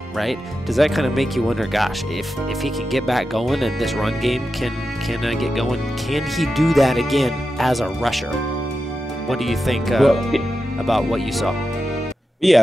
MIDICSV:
0, 0, Header, 1, 6, 480
1, 0, Start_track
1, 0, Key_signature, -2, "minor"
1, 0, Tempo, 741656
1, 573, Time_signature, 4, 2, 24, 8
1, 3933, Tempo, 752823
1, 7787, End_track
2, 0, Start_track
2, 0, Title_t, "String section"
2, 0, Program_c, 0, 48
2, 0, Note_on_c, 0, 69, 56
2, 0, Note_on_c, 0, 77, 54
2, 0, Note_on_c, 0, 84, 68
2, 554, Note_off_c, 0, 69, 0
2, 554, Note_off_c, 0, 77, 0
2, 554, Note_off_c, 0, 84, 0
2, 570, Note_on_c, 0, 70, 67
2, 570, Note_on_c, 0, 75, 59
2, 570, Note_on_c, 0, 84, 71
2, 2469, Note_off_c, 0, 70, 0
2, 2470, Note_off_c, 0, 75, 0
2, 2470, Note_off_c, 0, 84, 0
2, 2485, Note_on_c, 0, 85, 73
2, 2486, Note_on_c, 0, 57, 69
2, 2486, Note_on_c, 0, 76, 60
2, 4388, Note_off_c, 0, 85, 0
2, 4389, Note_off_c, 0, 76, 0
2, 4408, Note_on_c, 0, 78, 63
2, 4410, Note_on_c, 0, 86, 81
2, 6314, Note_off_c, 0, 57, 0
2, 6320, Note_off_c, 0, 78, 0
2, 6322, Note_off_c, 0, 86, 0
2, 6343, Note_on_c, 0, 82, 71
2, 6344, Note_on_c, 0, 77, 63
2, 6345, Note_on_c, 0, 67, 63
2, 7787, Note_off_c, 0, 67, 0
2, 7787, Note_off_c, 0, 77, 0
2, 7787, Note_off_c, 0, 82, 0
2, 7787, End_track
3, 0, Start_track
3, 0, Title_t, "Grand piano"
3, 0, Program_c, 1, 0
3, 0, Control_c, 1, 64, 127
3, 0, Note_on_c, 1, 60, 57
3, 0, Note_on_c, 1, 65, 53
3, 0, Note_on_c, 1, 67, 56
3, 0, Note_on_c, 1, 69, 68
3, 521, Note_off_c, 1, 60, 0
3, 523, Note_off_c, 1, 65, 0
3, 547, Note_off_c, 1, 69, 0
3, 567, Note_on_c, 1, 60, 56
3, 572, Note_on_c, 1, 63, 49
3, 573, Note_on_c, 1, 43, 49
3, 580, Note_on_c, 1, 70, 63
3, 582, Control_c, 1, 64, 0
3, 587, Note_off_c, 1, 67, 0
3, 711, Control_c, 1, 64, 127
3, 1269, Note_off_c, 1, 43, 0
3, 1483, Note_off_c, 1, 60, 0
3, 1485, Note_off_c, 1, 63, 0
3, 1490, Note_off_c, 1, 70, 0
3, 1525, Note_on_c, 1, 60, 66
3, 1532, Note_on_c, 1, 63, 72
3, 1538, Note_on_c, 1, 70, 84
3, 2438, Note_off_c, 1, 60, 0
3, 2441, Note_off_c, 1, 63, 0
3, 2444, Note_off_c, 1, 70, 0
3, 2479, Note_on_c, 1, 61, 54
3, 2484, Note_on_c, 1, 45, 54
3, 2486, Note_on_c, 1, 64, 53
3, 2490, Note_on_c, 1, 69, 61
3, 2498, Control_c, 1, 64, 0
3, 2606, Control_c, 1, 64, 127
3, 3182, Note_off_c, 1, 45, 0
3, 3397, Note_off_c, 1, 61, 0
3, 3400, Note_off_c, 1, 64, 0
3, 3402, Note_off_c, 1, 69, 0
3, 3439, Note_on_c, 1, 61, 65
3, 3446, Note_on_c, 1, 64, 59
3, 3452, Note_on_c, 1, 68, 74
3, 4357, Note_off_c, 1, 61, 0
3, 4360, Note_off_c, 1, 64, 0
3, 4363, Note_off_c, 1, 68, 0
3, 4399, Note_on_c, 1, 62, 63
3, 4403, Note_on_c, 1, 50, 49
3, 4406, Note_on_c, 1, 66, 56
3, 4410, Note_on_c, 1, 69, 69
3, 4417, Control_c, 1, 64, 0
3, 4516, Control_c, 1, 64, 127
3, 5099, Note_off_c, 1, 50, 0
3, 5315, Note_off_c, 1, 62, 0
3, 5319, Note_off_c, 1, 66, 0
3, 5321, Note_off_c, 1, 69, 0
3, 5357, Note_on_c, 1, 62, 85
3, 5362, Note_on_c, 1, 66, 77
3, 5369, Note_on_c, 1, 72, 86
3, 5851, Note_off_c, 1, 62, 0
3, 5854, Note_off_c, 1, 66, 0
3, 5857, Note_off_c, 1, 72, 0
3, 5857, Note_on_c, 1, 78, 59
3, 5860, Note_on_c, 1, 69, 47
3, 5973, Note_off_c, 1, 78, 0
3, 5975, Note_off_c, 1, 69, 0
3, 5976, Note_on_c, 1, 74, 74
3, 5981, Note_on_c, 1, 66, 55
3, 6093, Note_off_c, 1, 74, 0
3, 6096, Note_off_c, 1, 66, 0
3, 6096, Note_on_c, 1, 72, 59
3, 6213, Note_off_c, 1, 72, 0
3, 6216, Note_on_c, 1, 69, 64
3, 6222, Note_on_c, 1, 60, 50
3, 6327, Note_on_c, 1, 58, 65
3, 6334, Note_on_c, 1, 65, 62
3, 6335, Note_on_c, 1, 43, 50
3, 6340, Note_on_c, 1, 67, 62
3, 6349, Control_c, 1, 64, 0
3, 6445, Note_off_c, 1, 69, 0
3, 6449, Note_off_c, 1, 60, 0
3, 6468, Control_c, 1, 64, 127
3, 7030, Note_off_c, 1, 43, 0
3, 7242, Note_off_c, 1, 58, 0
3, 7246, Note_off_c, 1, 65, 0
3, 7249, Note_off_c, 1, 67, 0
3, 7287, Note_on_c, 1, 58, 69
3, 7291, Note_on_c, 1, 65, 62
3, 7297, Note_on_c, 1, 70, 74
3, 7787, Note_off_c, 1, 58, 0
3, 7787, Note_off_c, 1, 65, 0
3, 7787, Note_off_c, 1, 70, 0
3, 7787, End_track
4, 0, Start_track
4, 0, Title_t, "Steel-string acoustic guitar"
4, 0, Program_c, 2, 25
4, 0, Note_on_c, 2, 53, 60
4, 0, Note_on_c, 2, 60, 53
4, 0, Note_on_c, 2, 65, 50
4, 0, Note_on_c, 2, 69, 55
4, 90, Note_off_c, 2, 60, 0
4, 92, Note_on_c, 2, 60, 51
4, 323, Note_off_c, 2, 65, 0
4, 331, Note_on_c, 2, 65, 49
4, 571, Note_off_c, 2, 53, 0
4, 571, Note_on_c, 2, 43, 74
4, 620, Note_off_c, 2, 65, 0
4, 620, Note_off_c, 2, 69, 0
4, 811, Note_on_c, 2, 67, 49
4, 1050, Note_off_c, 2, 60, 0
4, 1053, Note_on_c, 2, 60, 51
4, 1294, Note_on_c, 2, 70, 56
4, 1523, Note_off_c, 2, 60, 0
4, 1531, Note_on_c, 2, 60, 56
4, 1762, Note_off_c, 2, 70, 0
4, 1770, Note_on_c, 2, 70, 59
4, 2010, Note_off_c, 2, 60, 0
4, 2241, Note_off_c, 2, 67, 0
4, 2249, Note_on_c, 2, 67, 55
4, 2485, Note_off_c, 2, 43, 0
4, 2488, Note_on_c, 2, 45, 73
4, 2537, Note_off_c, 2, 67, 0
4, 2537, Note_off_c, 2, 70, 0
4, 2725, Note_on_c, 2, 64, 46
4, 2966, Note_on_c, 2, 61, 55
4, 3206, Note_on_c, 2, 69, 65
4, 3439, Note_off_c, 2, 61, 0
4, 3447, Note_on_c, 2, 61, 61
4, 3683, Note_off_c, 2, 69, 0
4, 3685, Note_on_c, 2, 69, 60
4, 3931, Note_off_c, 2, 61, 0
4, 4160, Note_off_c, 2, 64, 0
4, 4168, Note_on_c, 2, 64, 59
4, 4406, Note_on_c, 2, 50, 82
4, 4409, Note_off_c, 2, 45, 0
4, 4456, Note_off_c, 2, 64, 0
4, 4648, Note_on_c, 2, 66, 55
4, 4882, Note_on_c, 2, 62, 60
4, 5120, Note_off_c, 2, 69, 0
4, 5123, Note_on_c, 2, 69, 66
4, 5365, Note_off_c, 2, 62, 0
4, 5368, Note_on_c, 2, 62, 64
4, 5603, Note_off_c, 2, 69, 0
4, 5611, Note_on_c, 2, 69, 65
4, 5854, Note_off_c, 2, 62, 0
4, 5856, Note_on_c, 2, 62, 62
4, 6092, Note_off_c, 2, 66, 0
4, 6100, Note_on_c, 2, 66, 59
4, 6341, Note_on_c, 2, 43, 69
4, 6343, Note_off_c, 2, 69, 0
4, 6345, Note_on_c, 2, 67, 61
4, 6388, Note_off_c, 2, 66, 0
4, 6578, Note_off_c, 2, 62, 0
4, 6580, Note_on_c, 2, 58, 51
4, 6638, Note_off_c, 2, 50, 0
4, 7056, Note_off_c, 2, 67, 0
4, 7059, Note_on_c, 2, 67, 57
4, 7295, Note_off_c, 2, 58, 0
4, 7298, Note_on_c, 2, 58, 62
4, 7535, Note_off_c, 2, 67, 0
4, 7538, Note_on_c, 2, 67, 59
4, 7787, Note_off_c, 2, 43, 0
4, 7787, Note_off_c, 2, 58, 0
4, 7787, Note_off_c, 2, 67, 0
4, 7787, End_track
5, 0, Start_track
5, 0, Title_t, "Cello"
5, 0, Program_c, 3, 42
5, 0, Note_on_c, 3, 53, 65
5, 97, Note_off_c, 3, 53, 0
5, 103, Note_on_c, 3, 53, 74
5, 339, Note_on_c, 3, 55, 87
5, 349, Note_off_c, 3, 53, 0
5, 1297, Note_off_c, 3, 55, 0
5, 2253, Note_on_c, 3, 61, 93
5, 2946, Note_off_c, 3, 61, 0
5, 2968, Note_on_c, 3, 61, 87
5, 3448, Note_on_c, 3, 57, 78
5, 3458, Note_off_c, 3, 61, 0
5, 3689, Note_off_c, 3, 57, 0
5, 3695, Note_on_c, 3, 59, 85
5, 3918, Note_off_c, 3, 59, 0
5, 3934, Note_on_c, 3, 61, 102
5, 4177, Note_on_c, 3, 62, 114
5, 4187, Note_off_c, 3, 61, 0
5, 5130, Note_off_c, 3, 62, 0
5, 5870, Note_on_c, 3, 57, 85
5, 6349, Note_on_c, 3, 58, 93
5, 6358, Note_off_c, 3, 57, 0
5, 6828, Note_on_c, 3, 60, 91
5, 6838, Note_off_c, 3, 58, 0
5, 7309, Note_on_c, 3, 62, 89
5, 7318, Note_off_c, 3, 60, 0
5, 7545, Note_on_c, 3, 63, 91
5, 7555, Note_off_c, 3, 62, 0
5, 7787, Note_off_c, 3, 63, 0
5, 7787, End_track
6, 0, Start_track
6, 0, Title_t, "Fingered electric bass"
6, 0, Program_c, 4, 33
6, 0, Note_on_c, 4, 41, 89
6, 307, Note_off_c, 4, 41, 0
6, 332, Note_on_c, 4, 29, 84
6, 555, Note_off_c, 4, 29, 0
6, 570, Note_on_c, 4, 31, 96
6, 906, Note_off_c, 4, 31, 0
6, 930, Note_on_c, 4, 31, 78
6, 1267, Note_off_c, 4, 31, 0
6, 1293, Note_on_c, 4, 31, 80
6, 1516, Note_off_c, 4, 31, 0
6, 1533, Note_on_c, 4, 31, 96
6, 2224, Note_off_c, 4, 31, 0
6, 2247, Note_on_c, 4, 31, 88
6, 2471, Note_off_c, 4, 31, 0
6, 2483, Note_on_c, 4, 33, 102
6, 2821, Note_off_c, 4, 33, 0
6, 2844, Note_on_c, 4, 33, 86
6, 3182, Note_off_c, 4, 33, 0
6, 3208, Note_on_c, 4, 33, 89
6, 3432, Note_off_c, 4, 33, 0
6, 3449, Note_on_c, 4, 33, 101
6, 4145, Note_off_c, 4, 33, 0
6, 4168, Note_on_c, 4, 35, 93
6, 4392, Note_off_c, 4, 35, 0
6, 4405, Note_on_c, 4, 38, 101
6, 4740, Note_off_c, 4, 38, 0
6, 4764, Note_on_c, 4, 38, 95
6, 5100, Note_off_c, 4, 38, 0
6, 5122, Note_on_c, 4, 38, 96
6, 5350, Note_off_c, 4, 38, 0
6, 5365, Note_on_c, 4, 38, 105
6, 6073, Note_off_c, 4, 38, 0
6, 6097, Note_on_c, 4, 30, 89
6, 6322, Note_off_c, 4, 30, 0
6, 6339, Note_on_c, 4, 31, 90
6, 6673, Note_off_c, 4, 31, 0
6, 6695, Note_on_c, 4, 31, 89
6, 7031, Note_off_c, 4, 31, 0
6, 7054, Note_on_c, 4, 31, 93
6, 7278, Note_off_c, 4, 31, 0
6, 7290, Note_on_c, 4, 31, 93
6, 7787, Note_off_c, 4, 31, 0
6, 7787, End_track
0, 0, End_of_file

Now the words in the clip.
right? Does that kind of make you wonder, gosh, if if he can get back going and this run game can can uh, get going, can he do that again as a rusher? What do you think uh, Well, about what you saw? Yeah,